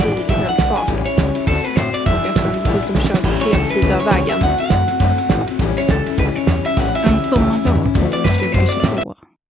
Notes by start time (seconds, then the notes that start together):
0.00 G#1 E3 G#3 D4 E4 D5
0.17 G#3 D4 E4, muted upright bass stroke, ride
0.21 E3
0.29 G#1 E2 B2 E3 G#3 D4 E4 E5, kick, ride
0.46 E3 G#3 D4 E4 F#5, muted upright bass stroke, ride
0.58 B1 E3 G#3 D4 E4, snare, ride
0.75 E3 G#3 D4 E4 G#5, ride
0.87 A1 A2 E3 G3 C#4 E4, kick, ride
1.05 G3 C#4 E4 C#5, muted upright bass stroke, ride
1.16 C#2 E3 G3 C#4 E4, kick, snare, ride
1.35 C#4 E4, muted upright bass stroke, ride
1.39 G3
1.46 D2 D3 A3 C4 F#4 A4, kick, ride
1.63 A3 C4 F#4 B4, ride
1.76 A2 D3 A3 C4 F#4 C5, snare, ride
1.93 A3 C4 F#4 D5, muted upright bass stroke, ride
2.06 E1 E2 B2 E3 G#3 D4 E4 E5, kick, ride
2.22 G#3 D4 E4, ride
2.26 E3
2.35 G#1 E3 G#3 D4 E4, kick, snare, ride
2.53 E3 G#3 D4 E4, muted upright bass stroke, ride
2.65 G#1 E2 B2 E3 G#3 D4 E4, kick, ride
2.82 G#3 D4 E4, muted upright bass stroke, ride
2.86 E3
2.94 B1 E3 G#3 D4 E4, snare
3.04 snare
3.11 D4 E4, muted upright bass stroke, snare
3.15 E3 G#3
3.23 A1 A2 E3 G3 C#4, kick, crash
3.27 E4
3.41 C#4 E4 C#5, muted upright bass stroke, ride
3.45 G3
3.53 C#2 E3 G3 C#4 A4, kick, snare, ride
3.57 E4
3.70 C#4 E4 B4, muted upright bass stroke, ride
3.75 G3
3.82 C#2 A2 E3 G3 C#4 E4, kick, ride
3.99 C#4 E4 C#5, ride
4.04 G3
4.11 C#2 E3 G3 C#4, snare, ride
4.15 E4
4.29 C#4 E4 E5, muted upright bass stroke, ride
4.33 G3
4.41 D2 D3 A3 C4 F#4 F#5, kick, ride
4.58 A3 C4 F#4 F#5, muted upright bass stroke, ride
4.70 F#2 D3 A3 C4, kick, snare, ride
4.74 F#4
4.88 C4 F#4, muted upright bass stroke, snare, ride
4.92 A3
5.00 F#2 D3 A3 C4, kick, ride
5.04 F#4
5.17 A3 C4 F#4, muted upright bass stroke, ride
5.29 G#1 D3 A3 C4, snare, ride
5.33 F#4
5.47 A3 C4 F#4, muted upright bass stroke, ride
5.59 A1 A2 E3 G3 C#4 E4, kick, ride
5.76 C#4 E4 C#5, muted upright bass stroke, ride
5.81 G3
5.88 C#2 E3 G3 A4, kick, snare, ride
5.93 C#4 E4
6.06 G3 C#4 E4, snare, ride
6.17 C#2 A2 E3 G3 C#4 E4 B4, kick, ride
6.35 C#4 E4 C#5, ride
6.39 G3
6.47 E2 E3 G3 C#4, snare, ride
6.51 E4
6.65 G3 C#4 E4 E5, ride
6.77 A1 A2 E3 G3 C#4 E4 F#5, kick, ride
6.95 G3 C#4 E4 E5, ride
7.06 C#2 E3 G3 C#4, kick, snare, ride
7.11 E4
7.24 G3 C#4 E4, ride
7.36 C#2 A2 E3 G3 C#4 E4, kick, ride
7.53 G3 C#4 E4, ride
7.64 E2 E3 G3 C#4 E4, snare
7.76 mid tom
7.81 G3 C#4 E4, muted upright bass stroke
7.86 floor tom
7.94 D2 D3 A3 C4 F#4, kick, ride
8.11 A3 C4 F#4 D5, ride
8.24 F#2 D3 A3 C4 F#4 B4, kick, snare, ride
8.40 C4 F#4 B4, muted upright bass stroke, snare, ride
8.45 A3
8.52 F#2 D3 A3 C4 F#4 C5, kick, ride
8.69 F#4 D5, ride
8.73 A3 C4
8.80 A2 D3 D5, snare, ride
8.84 A3 C4 F#4
8.98 E5, muted upright bass stroke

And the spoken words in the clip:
bil i hög fart och att den dessutom kör på fel sida av vägen. En sommardag år 2022